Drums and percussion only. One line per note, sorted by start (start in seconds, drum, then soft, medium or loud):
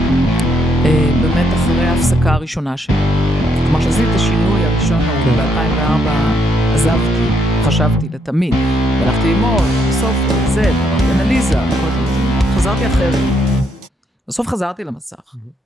9.58 kick loud
9.58 crash loud
9.94 open hi-hat medium
10.29 snare loud
10.29 open hi-hat medium
10.64 kick loud
10.64 open hi-hat medium
10.99 kick loud
10.99 open hi-hat medium
11.35 open hi-hat medium
11.52 kick loud
11.70 snare loud
11.70 open hi-hat medium
12.06 open hi-hat medium
12.41 kick loud
12.41 open hi-hat medium
12.58 kick loud
12.77 open hi-hat medium
12.94 kick loud
13.12 snare loud
13.12 open hi-hat loud
13.47 open hi-hat medium
13.82 open hi-hat medium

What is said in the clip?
אה, באמת אחרי ההפסקה הראשונה שלי. כלומר, כשעשיתי את השינוי הראשון ההוא, כן. ב-2004 עזבתי, חשבתי לתמיד, והלכתי ללמוד פילוסופיה וזה, ועברתי אנליזה וכל זה וזה וזה, חזרתי אחרת. בסוף חזרתי למסך,